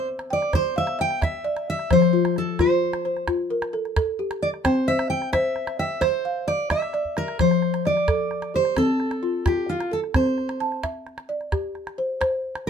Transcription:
0.00 0.30 C5 medium
0.19 calabash click soft
0.30 0.53 D5 medium
0.30 0.99 G5 medium
0.42 calabash click soft
0.53 0.99 C5 medium
0.53 0.77 C5 loud
0.53 calabash thump medium
0.53 calabash click medium
0.76 1.01 E5 medium
0.76 1.45 F5 medium
0.87 calabash click soft
0.99 1.20 E5 medium
0.99 1.23 G5 loud
0.99 calabash click soft
1.10 calabash click soft
1.22 1.67 E5 medium
1.22 1.69 E5 medium
1.22 calabash thump medium
1.22 calabash click medium
1.44 2.13 D5 medium
1.57 calabash click soft
1.70 1.92 E5 loud
1.79 calabash click soft
1.91 2.36 F3 medium
1.91 2.59 C5 medium
1.91 2.34 C5 medium
1.91 calabash thump medium
1.91 calabash click medium
2.02 calabash click soft
2.13 2.58 F4 medium
2.25 calabash click soft
2.36 2.61 A4 medium
2.36 calabash click soft
2.59 3.05 F4 medium
2.59 3.24 C5 medium
2.59 calabash thump medium
2.59 calabash click medium
2.93 calabash click soft
3.05 3.74 C5 medium
3.05 calabash click soft
3.17 calabash click soft
3.28 3.74 F4 medium
3.28 calabash thump medium
3.28 calabash click medium
3.50 4.19 A#4 medium
3.62 calabash click medium
3.73 3.95 A4 medium
3.73 calabash click soft
3.85 calabash click soft
3.96 4.42 A4 medium
3.96 calabash thump medium
3.96 calabash click medium
4.19 4.88 G4 medium
4.31 calabash click medium
4.42 4.49 D5 medium
4.54 calabash click soft
4.65 5.10 C4 medium
4.65 4.88 C5 medium
4.65 5.33 G5 medium
4.65 calabash thump medium
4.65 calabash click medium
4.88 5.32 C5 medium
4.88 5.09 E5 medium
4.99 calabash click medium
5.10 5.31 G5 medium
5.22 calabash click soft
5.33 5.79 C5 medium
5.33 5.78 E5 medium
5.33 calabash thump medium
5.33 calabash click medium
5.56 calabash click soft
5.67 calabash click medium
5.79 6.03 E5 medium
5.79 6.48 G5 medium
6.01 6.49 C5 medium
6.01 6.48 C5 medium
6.01 calabash thump medium
6.01 calabash click medium
6.25 6.94 F5 medium
6.48 6.71 D5 medium
6.48 calabash click soft
6.70 7.17 E5 medium
6.70 7.36 E5 medium
6.70 calabash thump medium
6.70 calabash click medium
6.82 calabash click soft
6.93 7.62 D5 medium
6.93 calabash click soft
7.05 calabash thump soft
7.17 7.38 A#4 medium
7.17 calabash click soft
7.28 calabash click soft
7.39 7.85 F3 medium
7.39 7.83 C5 medium
7.39 calabash thump medium
7.39 calabash click medium
7.51 calabash click soft
7.62 calabash click soft
7.74 calabash click soft
7.85 8.54 D5 medium
7.85 8.55 D5 medium
7.85 calabash click soft
7.97 calabash click soft
8.08 8.54 A4 medium
8.08 calabash thump medium
8.08 calabash click medium
8.31 calabash click soft
8.42 calabash click soft
8.54 9.23 G4 soft
8.54 8.76 C5 medium
8.65 calabash click soft
8.77 9.23 C4 medium
8.77 9.47 A4 medium
8.77 calabash thump medium
8.77 calabash click medium
9.00 calabash click soft
9.11 calabash click soft
9.23 9.44 F4 medium
9.46 9.92 F4 medium
9.46 9.70 G4 medium
9.46 calabash thump medium
9.46 calabash click medium
9.69 9.90 F4 medium
9.80 calabash click soft
9.91 10.37 A4 medium
9.91 9.99 A4 medium
10.04 calabash click soft
10.14 10.60 C4 medium
10.14 10.80 C5 medium
10.14 calabash thump medium
10.14 calabash click medium
10.26 calabash click soft
10.38 calabash click soft
10.49 calabash click soft
10.60 11.29 A5 medium
10.60 calabash click soft
10.72 calabash click soft
10.83 11.29 E5 medium
10.83 calabash thump medium
10.83 calabash click medium
11.07 calabash click soft
11.18 calabash click soft
11.29 11.98 D5 medium
11.41 calabash click soft
11.52 11.98 G4 medium
11.52 calabash thump medium
11.52 calabash click medium
11.75 calabash click soft
11.87 calabash click soft
11.98 12.20 C5 medium
12.21 12.67 C5 medium
12.21 calabash thump medium
12.21 calabash click medium
12.55 calabash click soft

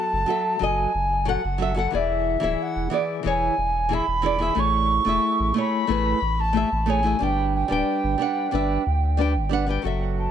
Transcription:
0.00 0.24 F#3 medium
0.00 0.24 F#4 medium
0.00 0.25 A4 medium
0.00 0.26 F#5 loud
0.00 0.65 A5 loud
0.13 0.25 F#1 medium
0.26 0.56 F#3 medium
0.26 0.57 F#4 medium
0.26 0.58 A4 medium
0.30 0.59 E5 loud
0.59 0.86 F#1 loud
0.59 0.90 F#3 loud
0.59 0.90 F#4 medium
0.59 0.91 A4 medium
0.63 0.92 D#5 loud
0.63 1.29 G#5 medium
0.94 1.37 F#1 medium
1.25 1.40 F#3 loud
1.25 1.40 F#4 medium
1.25 1.41 A4 medium
1.25 1.42 F#5 loud
1.25 1.97 F#5 medium
1.44 1.87 F#1 loud
1.58 1.73 F#3 medium
1.58 1.74 F#4 medium
1.58 1.75 A4 medium
1.58 1.75 E5 loud
1.75 1.88 F#3 medium
1.75 1.89 F#4 medium
1.75 1.90 A4 medium
1.75 1.90 F#5 medium
1.91 2.36 E1 loud
1.91 2.38 E3 medium
1.91 2.38 E4 medium
1.91 2.39 G#4 medium
1.95 2.40 D5 medium
1.95 2.63 E5 loud
2.40 2.56 D1 medium
2.40 2.87 E3 loud
2.40 2.88 E4 medium
2.40 2.88 G#4 medium
2.40 2.89 E5 loud
2.62 3.00 F#5 medium
2.76 2.88 E1 medium
2.90 3.20 E3 medium
2.90 3.21 E4 medium
2.90 3.22 G#4 medium
2.90 3.22 D5 medium
3.23 3.50 E1 loud
3.23 3.53 E3 loud
3.23 3.54 E4 medium
3.23 3.55 G#4 medium
3.27 3.55 C#5 loud
3.27 3.95 G#5 loud
3.58 4.01 E1 medium
3.89 4.04 E3 loud
3.89 4.04 E4 medium
3.89 4.05 G#4 medium
3.93 4.06 E5 loud
3.93 4.61 B5 loud
4.07 4.50 E1 loud
4.22 4.37 E3 medium
4.22 4.38 E4 medium
4.22 4.38 G#4 medium
4.22 4.39 D5 loud
4.38 4.52 E3 medium
4.38 4.53 E4 medium
4.38 4.53 G#4 medium
4.38 4.54 E5 medium
4.55 5.00 A1 medium
4.55 5.02 A3 medium
4.55 5.02 E4 medium
4.55 5.03 G#4 medium
4.55 5.04 C#5 medium
4.59 5.57 C#6 loud
5.05 5.19 E1 medium
5.05 5.51 A3 loud
5.05 5.52 E4 medium
5.05 5.53 G#4 medium
5.05 5.53 E5 loud
5.39 5.52 A1 medium
5.54 5.84 A3 medium
5.54 5.85 E4 medium
5.54 5.86 G#4 medium
5.58 5.86 C#5 medium
5.58 6.41 B5 loud
5.87 6.14 A1 medium
5.87 6.17 A3 loud
5.87 6.18 E4 medium
5.87 6.19 G#4 medium
5.87 6.19 B4 loud
6.21 6.65 A1 medium
6.40 6.91 A5 loud
6.53 6.67 A3 loud
6.53 6.68 E4 medium
6.53 6.69 G#4 medium
6.57 6.70 E5 loud
6.72 7.15 A1 loud
6.86 7.01 A3 medium
6.86 7.02 E4 medium
6.86 7.02 G#4 medium
6.86 7.03 C#5 loud
6.86 7.24 G#5 medium
7.03 7.16 A3 medium
7.03 7.17 E4 medium
7.03 7.18 G#4 medium
7.03 7.18 E5 medium
7.19 7.64 G1 medium
7.19 7.65 G3 medium
7.19 7.66 D4 medium
7.19 7.67 B4 medium
7.19 7.55 G5 loud
7.23 7.68 G5 medium
7.55 9.48 G5 loud
7.68 7.83 D1 medium
7.68 8.15 G3 medium
7.68 8.16 D4 medium
7.68 8.16 B4 medium
7.72 8.17 G5 loud
8.04 8.16 G1 medium
8.18 8.48 G3 medium
8.18 8.49 D4 medium
8.18 8.49 B4 medium
8.22 8.50 F#5 loud
8.51 8.78 G1 medium
8.51 8.81 G3 medium
8.51 8.82 D4 medium
8.51 8.82 B4 medium
8.51 8.83 E5 loud
8.86 9.37 D2 loud
9.17 9.31 G3 loud
9.17 9.32 D4 medium
9.17 9.33 B4 medium
9.17 9.33 G5 loud
9.35 9.78 G1 medium
9.49 9.65 G3 medium
9.49 9.65 D4 medium
9.49 9.66 B4 medium
9.49 9.66 F#5 loud
9.67 9.80 G3 medium
9.67 9.81 D4 medium
9.67 9.81 B4 medium
9.67 9.82 G5 medium
9.83 10.28 F#1 medium
9.83 10.29 F#3 medium
9.83 10.30 F#4 medium
9.83 10.30 A4 medium
9.83 10.31 E5 medium
10.19 10.31 A5 medium

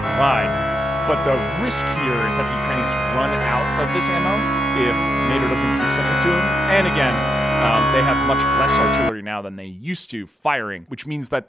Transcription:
0.02 1.92 C#2 medium
0.02 1.92 C#3 medium
0.02 1.92 E5 medium
0.02 1.92 C#6 medium
0.02 1.92 E6 loud
0.27 0.48 G#3 medium
0.51 0.73 E4 medium
0.75 0.96 C#4 soft
1.00 1.21 E3 medium
1.23 1.45 G#3 medium
1.47 1.69 E4 soft
1.72 1.92 C#4 medium
1.95 3.84 C#2 medium
1.95 3.84 C#3 medium
1.95 3.36 D#5 medium
1.95 3.36 C6 medium
1.95 3.36 D#6 loud
2.18 2.41 G#3 medium
2.44 2.65 F#4 medium
2.68 2.89 C4 medium
2.92 3.13 F#3 medium
3.16 3.37 G#3 medium
3.39 3.61 F#4 medium
3.39 3.81 C5 medium
3.39 3.81 C6 loud
3.63 3.84 C4 medium
3.87 5.75 C#2 medium
3.87 5.74 C#3 medium
3.87 5.28 C#5 medium
3.87 5.28 G#5 medium
3.87 5.27 C#6 loud
4.12 4.34 G#3 medium
4.36 4.58 E4 medium
4.59 4.81 C#4 medium
4.83 5.05 E3 medium
5.07 5.29 G#3 medium
5.30 5.52 E4 medium
5.30 5.71 G#4 medium
5.30 5.71 G#5 loud
5.55 5.75 C#4 medium
5.78 7.68 C#2 medium
5.78 7.68 C#3 medium
5.78 7.68 F#4 medium
5.78 7.68 D#5 medium
5.78 7.68 F#5 loud
6.03 6.24 C4 medium
6.26 6.48 G#3 medium
6.50 6.72 D#4 medium
6.74 6.96 G#3 medium
6.98 7.20 C4 medium
7.23 7.45 G#3 medium
7.48 7.69 D#4 medium
7.72 9.09 C#2 medium
7.72 9.09 C#3 medium
7.72 8.65 F#5 loud
7.72 8.65 C#6 loud
7.72 8.65 F#6 loud
7.95 8.17 C#4 medium
8.19 8.41 G#4 medium
8.44 8.65 C#4 medium
8.68 8.89 G#3 medium
8.68 9.09 E5 medium
8.68 9.09 C#6 medium
8.68 9.09 E6 loud
8.92 9.09 C#4 medium

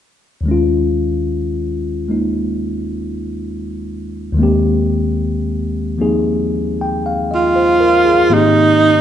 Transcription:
0.41 4.31 D#2 soft
0.41 4.33 D#3 soft
0.46 2.08 G#3 soft
0.46 4.39 C#4 soft
0.51 4.41 F4 soft
2.09 4.36 G#3 soft
2.09 4.38 A#3 soft
2.09 4.39 D#4 soft
4.32 8.27 D#2 medium
4.32 8.28 D#3 soft
4.37 8.30 G#3 soft
4.37 5.98 A#3 soft
4.41 5.99 C4 soft
4.41 8.30 G4 soft
5.98 8.29 F3 soft
5.98 8.29 A#3 soft
5.98 8.29 C4 soft
5.98 8.30 D#4 soft
5.98 8.04 G#4 soft
6.81 7.11 G5 soft
7.06 7.40 F5 soft
7.31 8.35 F4 medium
7.31 7.78 D#5 soft
7.56 7.98 C5 soft
7.80 8.11 A#4 soft
8.05 8.40 G#4 soft
8.30 9.01 G#2 soft
8.30 9.01 D#3 soft
8.30 9.01 A#3 soft
8.30 9.01 C4 soft
8.30 9.01 D#4 medium
8.30 9.01 G4 medium

